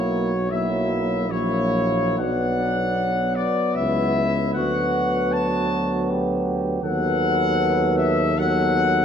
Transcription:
Already playing: B1 F#3 A#3 E4 C#5
0.50 F#3 A#3 E4 E5
1.28 A#1 F#3 A#3 E4 C#5
2.18 B1 F#3 B3 D4 F#5
3.35 D5
3.74 C#2 E4 E5
4.54 D2 F#3 B3 F#4 F#5
5.32 A5
6.10 G4
6.83 D#2 F#3 B3 A4 F#5
7.97 E5
8.38 F#3 B3 A4 F#5

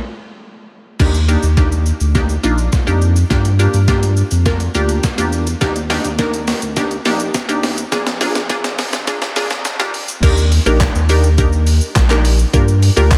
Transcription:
0.99 D#2 A#3 D4 D#4 G4, kick, snare, crash, shaker
1.14 shaker
1.28 A#3 D4 D#4 G4, shaker
1.43 D#2, shaker
1.57 A#3 D4 D#4 G4, kick, snare, shaker
1.72 shaker
1.86 shaker
2.00 D2, shaker
2.15 A#3 D4 D#4 G4, kick, snare, shaker
2.29 shaker
2.43 A#1 A#3 D4 D#4 F4, shaker
2.58 shaker
2.72 kick, snare, shaker
2.87 F2 A#3 D4 D#4 G4, shaker
3.02 shaker
3.16 shaker
3.30 G2 A#3 D4 F4 G4, kick, snare, closed hi-hat, shaker
3.45 closed hi-hat, shaker
3.59 A#3 D4 F4 G4, shaker
3.74 G2, closed hi-hat, shaker
3.88 A#3 D4 F4 G4, kick, snare, closed hi-hat, shaker
4.03 closed hi-hat, shaker
4.17 shaker
4.31 F2, closed hi-hat, shaker
4.46 A#3 D4 F4 A#4, kick, snare, closed hi-hat, shaker
4.60 closed hi-hat, shaker
4.74 D2 A#3 D4 F4 G4, shaker
4.89 closed hi-hat, shaker
5.03 kick, snare, closed hi-hat, shaker
5.18 E2 A#3 D4 F4 G4, closed hi-hat, shaker
5.33 shaker
5.47 closed hi-hat, shaker
5.61 D#2 A#3 D4 D#4 G4, kick, snare, closed hi-hat, shaker
5.76 closed hi-hat, shaker
5.90 A#3 D4 D#4 G4, snare, open hi-hat, shaker
6.05 D#2, closed hi-hat, shaker
6.19 A#3 D4 D#4 A#4, kick, snare, closed hi-hat, shaker
6.34 closed hi-hat, shaker
6.48 snare, open hi-hat, shaker
6.62 D2, closed hi-hat, shaker
6.76 A#3 D4 D#4 G4, kick, snare, closed hi-hat, shaker
6.91 closed hi-hat, shaker
7.05 A#1 A#3 D4 D#4 G4, snare, open hi-hat, shaker
7.20 closed hi-hat, shaker
7.34 kick, snare, closed hi-hat, shaker
7.48 D#2 A#3 D4 D#4 G4, closed hi-hat, shaker
7.63 snare, open hi-hat, shaker
7.78 closed hi-hat, shaker
7.92 A#1 A#3 D4 F4 G#4, kick, snare, closed hi-hat, shaker
8.07 snare, closed hi-hat, shaker
8.21 A#3 D4 F4 G#4, snare, open hi-hat, shaker
8.35 A#1, snare, closed hi-hat, shaker
8.49 A#3 D4 F4 G#4, kick, snare, closed hi-hat, shaker
8.64 snare, closed hi-hat, shaker
8.79 snare, open hi-hat, shaker
8.93 G#1, snare, closed hi-hat, shaker
9.07 A#3 D4 F4 G#4, kick, snare, closed hi-hat, shaker
9.22 snare, closed hi-hat, shaker
9.36 F2 A#3 D4 F4 G#4, snare, open hi-hat, shaker
9.50 snare, closed hi-hat, shaker
9.65 snare, closed hi-hat, shaker
9.79 G#2 A#3 D4 F4 G4, snare, closed hi-hat, shaker
9.94 G2, open hi-hat, shaker
10.08 F2, closed hi-hat, shaker
10.23 D#2 A#3 D4 D#4 G4 A#4, kick, closed hi-hat, crash, shaker
10.37 shaker
10.52 open hi-hat, shaker
10.66 A#1 A#3 D4 D#4 G4 A#4, shaker
10.80 kick, snare, clap, closed hi-hat, shaker
10.95 D#2, shaker
11.09 A#3 D4 D#4 G4 A#4, open hi-hat, shaker
11.24 shaker
11.38 A#3 D4 D#4 G4 A#4, kick, closed hi-hat, shaker
11.53 shaker
11.67 open hi-hat, shaker
11.81 shaker
11.96 A#1, kick, snare, clap, closed hi-hat, shaker
12.10 A#3 D4 D#4 G4 A#4, clap, shaker
12.25 open hi-hat, shaker
12.39 shaker
12.53 G2 A#3 D4 F4 G4 A#4, kick, closed hi-hat, shaker
12.68 shaker
12.83 open hi-hat, shaker
12.97 D2 A#3 D4 F4 G4 A#4, shaker
13.11 kick, snare, clap, closed hi-hat, shaker

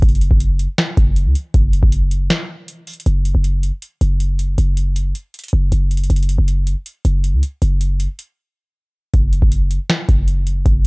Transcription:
0.02 F#1, kick, closed hi-hat
0.09 closed hi-hat
0.15 closed hi-hat
0.21 closed hi-hat
0.31 F#1, kick
0.40 closed hi-hat
0.59 closed hi-hat
0.78 snare, closed hi-hat
0.97 F#1, kick, closed hi-hat
1.16 closed hi-hat
1.26 C#2
1.35 closed hi-hat
1.54 F#1, kick, closed hi-hat
1.73 closed hi-hat
1.83 F#1, kick
1.92 closed hi-hat
2.11 closed hi-hat
2.30 snare, closed hi-hat
2.68 closed hi-hat
2.87 closed hi-hat, open hi-hat
2.94 closed hi-hat
3.00 closed hi-hat
3.06 F#1, closed hi-hat
3.25 closed hi-hat
3.35 F#1
3.44 closed hi-hat
3.63 closed hi-hat
3.82 closed hi-hat
4.01 F#1, closed hi-hat
4.20 closed hi-hat
4.39 closed hi-hat
4.58 F#1, closed hi-hat
4.77 closed hi-hat
4.96 closed hi-hat
5.15 closed hi-hat
5.34 closed hi-hat
5.39 closed hi-hat
5.44 closed hi-hat
5.48 closed hi-hat
5.53 F#1
5.72 F#1, closed hi-hat
5.91 closed hi-hat
5.97 closed hi-hat
6.04 closed hi-hat
6.10 F#1, closed hi-hat
6.16 closed hi-hat
6.23 closed hi-hat
6.29 closed hi-hat
6.38 F#1
6.48 closed hi-hat
6.67 closed hi-hat
6.86 closed hi-hat
7.05 F#1, closed hi-hat
7.24 closed hi-hat
7.33 C#2
7.43 closed hi-hat
7.62 F#1, closed hi-hat
7.81 closed hi-hat
8.00 closed hi-hat
8.19 closed hi-hat
9.14 F#1, kick, closed hi-hat
9.33 closed hi-hat
9.42 F#1, kick
9.52 closed hi-hat
9.71 closed hi-hat
9.90 snare, closed hi-hat
10.09 F#1, kick, closed hi-hat
10.28 closed hi-hat
10.47 closed hi-hat
10.66 F#1, kick, closed hi-hat

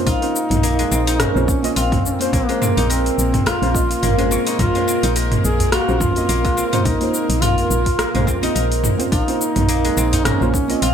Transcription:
Already playing: A#2 G#3 A#3 C4 C#4 D#4 F4 A#4 C5
0.06 A#1 D#4 F4, kick, open hi-hat, shaker
0.21 A#3 C4 C#4 F4 C5, open hi-hat, shaker
0.36 shaker
0.50 A#1, mid tom, open hi-hat, shaker
0.63 A#3, open hi-hat, shaker
0.79 G#3, open hi-hat, shaker
0.91 A#1 C4, shaker
1.07 D#4, open hi-hat, shaker
1.20 C#4 A#4, cross-stick, mid tom, open hi-hat, shaker
1.34 A#1 A#3 C4 C#4 F4 C5, shaker
1.48 kick, shaker
1.63 A#3 C4 F4 D#5, open hi-hat, shaker
1.76 A#1 C4 F4, open hi-hat, shaker
1.92 kick, mid tom, open hi-hat, shaker
2.05 C#4, shaker
2.13 C4
2.20 A#3 C4 C#4 F4 C5, open hi-hat, shaker
2.33 A#1 A#3, kick, open hi-hat, shaker
2.48 G#3 A#3 C4 C#4 F4 C5, open hi-hat, shaker
2.62 C4, mid tom, shaker
2.77 A#1 D#4, open hi-hat, shaker
2.90 C4 A#4, open hi-hat, shaker
3.06 open hi-hat, shaker
3.18 A#1, shaker
3.34 kick, mid tom, open hi-hat, shaker
3.46 F4, cross-stick, open hi-hat, shaker
3.61 A#1 A#3 C4 C#4 F4 C5, open hi-hat, shaker
3.74 A#3 C4 C#4 F4 D#5, kick, shaker
3.91 open hi-hat, shaker
4.03 G#1 A#3, mid tom, open hi-hat, shaker
4.17 G#3 A#3 C4 C#4 F4 C5, open hi-hat, shaker
4.30 A#3 C4 F4 C#6, shaker
4.47 D#4, open hi-hat, shaker
4.59 A#1 A#3 F4, kick, mid tom, open hi-hat, shaker
4.75 G#3 A#3 C4 C#4 F4 C5, open hi-hat, shaker
4.88 C4, shaker
5.03 A#1 D#4, open hi-hat, shaker
5.16 A#4, open hi-hat, shaker
5.32 mid tom, open hi-hat, shaker
5.44 A#1 G#4, shaker
5.60 open hi-hat, udu, shaker
5.72 F4 F#4, cross-stick, open hi-hat, shaker
5.87 A#1 A#3 C4 C#4 F4 C5, shaker
6.00 F4, kick, mid tom, shaker
6.16 A#3 C4 C#4 F4 D#5, open hi-hat, shaker
6.29 A#1 A#3, open hi-hat, shaker
6.44 G#3, kick, open hi-hat, shaker
6.57 C4, shaker
6.72 A#3 C4 C#4 D#4 F4 C5, mid tom, open hi-hat, shaker
6.85 A#1 D#4 A#4, kick, open hi-hat, shaker
7.01 A#3 C4 C#4 F4 C5, open hi-hat, shaker
7.14 shaker
7.29 A#1, open hi-hat, shaker
7.41 F4, mid tom, open hi-hat, shaker
7.58 open hi-hat, shaker
7.70 A#1, shaker
7.86 kick, open hi-hat, udu, shaker
7.99 A#3, cross-stick, open hi-hat, shaker
8.14 A#1 G#3 A#3 C4 C#4 F4 C5, mid tom, open hi-hat, shaker
8.27 C4, kick, shaker
8.41 A#3 C4 D#4 F4 D#5, open hi-hat, shaker
8.55 A#1 A#4, open hi-hat, shaker
8.72 open hi-hat, shaker
8.84 mid tom, shaker
8.98 A#3 C4 C#4 F4 C5, open hi-hat, udu, shaker
9.12 A#1 D#4 F4, kick, open hi-hat, shaker
9.27 A#3 C4 C#4 F4 C5, open hi-hat, shaker
9.41 shaker
9.56 A#1, mid tom, open hi-hat, shaker
9.69 A#3, open hi-hat, shaker
9.85 G#3, open hi-hat, shaker
9.97 A#1 C4, shaker
10.13 D#4, open hi-hat, udu, shaker
10.25 C#4 A#4, cross-stick, mid tom, open hi-hat, shaker
10.41 A#1 A#3 C4 C#4 F4 C5, shaker
10.54 kick, shaker
10.68 A#3 C4 F4 D#5, open hi-hat, shaker
10.81 A#1 C4 F4, open hi-hat, shaker

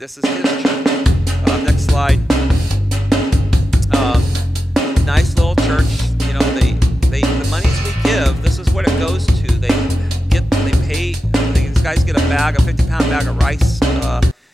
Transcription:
0.24 snare
0.44 snare
0.65 snare
0.86 snare
1.06 F1, kick, closed hi-hat
1.27 snare, closed hi-hat
1.47 snare, closed hi-hat
1.68 F1, kick, closed hi-hat
1.89 kick, closed hi-hat
2.09 A1, kick, closed hi-hat
2.29 C2, snare, closed hi-hat
2.50 F1, kick, open hi-hat
2.70 G1, closed hi-hat
2.91 snare, closed hi-hat
3.12 snare, closed hi-hat
3.32 G1, kick, closed hi-hat
3.53 kick, closed hi-hat
3.73 G1, kick, closed hi-hat
3.94 snare, closed hi-hat
4.14 F1, kick, open hi-hat
4.35 closed hi-hat
4.55 closed hi-hat
4.76 snare, closed hi-hat
4.96 F1, kick, closed hi-hat
5.17 kick, closed hi-hat
5.37 F1, kick, closed hi-hat
5.58 A1, snare, closed hi-hat
5.79 A1, kick, open hi-hat
5.99 A#1, closed hi-hat
6.20 snare, closed hi-hat
6.40 snare, closed hi-hat
6.61 A#1, kick, closed hi-hat
6.82 kick, closed hi-hat
7.02 A#1, kick, closed hi-hat
7.23 snare, closed hi-hat
7.44 G1, open hi-hat
7.64 F1, kick, crash
7.85 closed hi-hat
7.96 A1
8.05 snare, closed hi-hat
8.26 kick, closed hi-hat
8.46 kick, closed hi-hat
8.67 F1, kick, closed hi-hat
8.87 F1, snare, closed hi-hat
9.08 F1, closed hi-hat
9.28 G1, kick, closed hi-hat
9.49 G1, kick, closed hi-hat
9.69 snare, closed hi-hat
9.89 F1, closed hi-hat
10.11 closed hi-hat
10.31 A1, kick, closed hi-hat
10.52 G1, snare, closed hi-hat
10.73 F1, kick, closed hi-hat
10.94 closed hi-hat
11.14 closed hi-hat
11.24 A1
11.34 snare, closed hi-hat
11.55 kick, closed hi-hat
11.76 kick, closed hi-hat
11.96 F1, kick, closed hi-hat
12.17 E1, snare, closed hi-hat
12.38 A1, closed hi-hat
12.59 A#1, kick, closed hi-hat
12.79 A#1, kick, closed hi-hat
13.00 snare, closed hi-hat
13.20 A#1, closed hi-hat
13.41 kick, closed hi-hat
13.61 A1, kick, closed hi-hat
13.82 C2, snare, closed hi-hat
14.02 A#1, closed hi-hat
14.22 F1, kick, closed hi-hat

